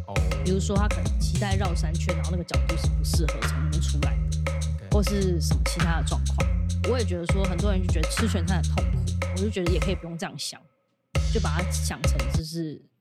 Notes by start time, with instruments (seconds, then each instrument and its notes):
0.16 fingered electric bass D#2, finger snap, kick, cross-stick, open hi-hat, shaker
0.31 finger snap, cross-stick, shaker
0.46 shaker
0.76 fingered electric bass F2, kick, shaker
0.91 fingered electric bass F2, finger snap, cross-stick, shaker
1.05 kick, high tom, shaker
1.21 fingered electric bass D#2
1.35 mid tom, open hi-hat, shaker
1.50 fingered electric bass C#2, floor tom, shaker
1.65 fingered electric bass D#2, finger snap, kick, cross-stick, shaker
1.95 shaker
2.09 finger snap, cross-stick, shaker
2.24 shaker
2.54 fingered electric bass C#2, finger snap, kick, cross-stick, shaker
2.69 finger snap, cross-stick, shaker
2.84 fingered electric bass D#2, kick, shaker
3.14 kick, shaker
3.29 finger snap, cross-stick, shaker
3.43 fingered electric bass D#2, clap, shaker
3.73 fingered electric bass C#2, shaker
3.89 shaker
4.03 fingered electric bass D#2, finger snap, kick, cross-stick, shaker
4.32 shaker
4.47 finger snap, cross-stick, shaker
4.62 shaker
4.92 fingered electric bass C#2, kick, shaker
5.07 finger snap, cross-stick, shaker
5.21 fingered electric bass D#2, shaker
5.51 kick, shaker
5.66 finger snap, cross-stick, shaker
5.81 fingered electric bass D#2, kick, clap, shaker
6.10 fingered electric bass C#2, shaker
6.26 shaker
6.40 fingered electric bass F2, finger snap, kick, cross-stick, shaker
6.70 shaker
6.84 finger snap, cross-stick, shaker
7.00 shaker
7.29 fingered electric bass D#2, finger snap, kick, cross-stick, shaker
7.44 finger snap, cross-stick, shaker
7.59 fingered electric bass F2, kick, shaker
7.89 kick, shaker
8.03 finger snap, cross-stick, shaker
8.18 fingered electric bass F2, clap, shaker
8.48 fingered electric bass D#2, shaker
8.64 shaker
8.78 fingered electric bass F2, finger snap, kick, cross-stick, shaker
8.93 mid tom
9.07 shaker
9.22 finger snap, cross-stick, shaker
9.37 shaker
9.66 fingered electric bass D#2, finger snap, kick, cross-stick, open hi-hat, shaker
9.82 finger snap, cross-stick, shaker
11.15 fingered electric bass D#2, finger snap, kick, cross-stick, crash, shaker
11.45 shaker
11.59 finger snap, cross-stick, shaker
11.75 shaker
12.04 fingered electric bass C#2, finger snap, kick, cross-stick, shaker
12.19 finger snap, cross-stick, shaker
12.34 fingered electric bass D#2, kick, shaker